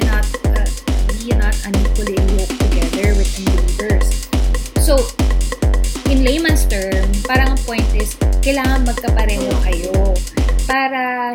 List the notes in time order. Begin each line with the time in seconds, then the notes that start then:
0.01 kick, snare, closed hi-hat
0.13 cross-stick, closed hi-hat
0.23 open hi-hat
0.34 cross-stick, closed hi-hat
0.44 kick, closed hi-hat
0.56 cross-stick, closed hi-hat
0.66 open hi-hat
0.77 closed hi-hat
0.88 kick, snare, closed hi-hat
0.99 closed hi-hat
1.09 cross-stick, open hi-hat
1.20 closed hi-hat
1.31 kick, closed hi-hat
1.42 closed hi-hat
1.52 open hi-hat
1.64 closed hi-hat
1.74 kick, snare, closed hi-hat
1.85 cross-stick, closed hi-hat
1.96 open hi-hat
2.07 cross-stick, closed hi-hat
2.17 kick, snare, closed hi-hat
2.28 snare, closed hi-hat
2.39 open hi-hat
2.50 snare, closed hi-hat
2.60 kick, snare, closed hi-hat
2.72 snare, closed hi-hat
2.82 snare, open hi-hat
2.93 snare, closed hi-hat
3.04 kick, closed hi-hat, crash
3.15 closed hi-hat
3.25 open hi-hat
3.36 closed hi-hat
3.47 kick, snare, closed hi-hat
3.58 cross-stick, closed hi-hat
3.68 open hi-hat
3.80 cross-stick, closed hi-hat
3.90 kick, closed hi-hat
4.01 cross-stick, closed hi-hat
4.11 open hi-hat
4.23 closed hi-hat
4.33 kick, snare, closed hi-hat
4.44 closed hi-hat
4.54 cross-stick, open hi-hat
4.66 closed hi-hat
4.76 kick, closed hi-hat
4.87 closed hi-hat
4.98 open hi-hat
5.09 closed hi-hat
5.19 kick, snare, closed hi-hat
5.31 cross-stick, closed hi-hat
5.41 open hi-hat
5.52 cross-stick, closed hi-hat
5.62 kick, closed hi-hat
5.74 cross-stick, closed hi-hat
5.84 open hi-hat
5.95 snare, closed hi-hat
6.06 kick, snare, closed hi-hat
6.17 closed hi-hat
6.27 cross-stick, open hi-hat
6.39 closed hi-hat
6.49 kick, closed hi-hat
6.60 closed hi-hat
6.70 open hi-hat
6.82 closed hi-hat
6.92 kick, snare, closed hi-hat
7.03 cross-stick, closed hi-hat
7.14 open hi-hat
7.25 cross-stick, closed hi-hat
7.35 kick, closed hi-hat
7.46 cross-stick, closed hi-hat
7.57 open hi-hat
7.68 closed hi-hat
7.78 kick, snare, closed hi-hat
7.90 closed hi-hat
8.00 cross-stick, open hi-hat
8.11 closed hi-hat
8.21 kick, closed hi-hat
8.33 closed hi-hat
8.43 open hi-hat
8.54 closed hi-hat
8.65 kick, snare, closed hi-hat
8.76 cross-stick, closed hi-hat
8.86 open hi-hat
8.97 cross-stick, closed hi-hat
9.08 kick, closed hi-hat
9.19 cross-stick, closed hi-hat
9.29 open hi-hat
9.41 snare, closed hi-hat
9.51 kick, snare, closed hi-hat
9.62 closed hi-hat
9.72 cross-stick, open hi-hat
9.84 closed hi-hat
9.94 kick, closed hi-hat
10.05 closed hi-hat
10.16 open hi-hat
10.27 closed hi-hat
10.37 kick, snare, closed hi-hat
10.49 cross-stick, closed hi-hat
10.59 open hi-hat
10.70 cross-stick, closed hi-hat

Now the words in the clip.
ye not uh, be ye not unequally yoked together with unbelievers." Mm. So, in layman's term, parang ang point is, kailangan magkapareho Pareho kayo para